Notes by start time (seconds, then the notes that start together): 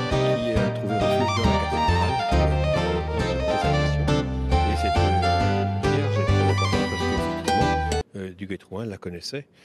Already playing: B2 B3 D4 G4 D5
0.10 C3 G3 A#3 D#4 G4 D#5
0.40 muted upright bass stroke
0.55 A#2 C3 G3 A#3 D#4 G4
0.89 F5
1.00 G2 C3 G3 A#3 D#4 G4 D#5
1.11 G5
1.21 A#5
1.28 D6
1.37 C6
1.43 D#2 C3 G3 A#3 D#4 G4 A#5
1.54 D5
1.65 G5
1.72 A#3 D#4 G4
1.77 A#5
1.87 F2 F3 C4 D#4 A4 A5
1.96 A#5
2.02 A5
2.09 G5
2.15 muted upright bass stroke
2.19 F5
2.29 D2 F3 C4 D#4 A4 D#5
2.41 G4
2.52 C5
2.64 D#5
2.74 D#2 F3 C4 D#4 A4 D5
2.86 A#4
2.97 G4
3.07 A#4
3.18 C2 F3 C4 D#4 A4
3.29 C5
3.40 D#5
3.47 C4 D#4 A4 G5, muted upright bass stroke
3.62 D2 D3 F3 C4 D4 A4 F5
3.73 D5
4.07 C2 D3 F3 C4 D4 A4
4.50 D#2 D3 F3 C4 D4 A4 G5
4.77 F5
4.95 F2 D3 F3 C4 D4 A4 G5
5.22 C4 D4 A4 F5
5.40 G2 D3 G3 B3 D4 G4
5.83 G#2 D3 G3 B3 D4 G4
5.95 G#4
6.04 B4
6.16 C#5
6.27 G2 D3 G3 B3 D4 G4 D5
6.40 G5
6.49 B5
6.58 D6
6.65 C6
6.72 F2 D3 G3 B3 D4 G4 B5
7.00 B3 D4 G4
7.16 E2 E3 G3 B3 D4 E4 G4 B4
7.45 B4 G5
7.61 D#2 E3 G3 B3 D4 E4 G4 B4
7.89 A4 F#5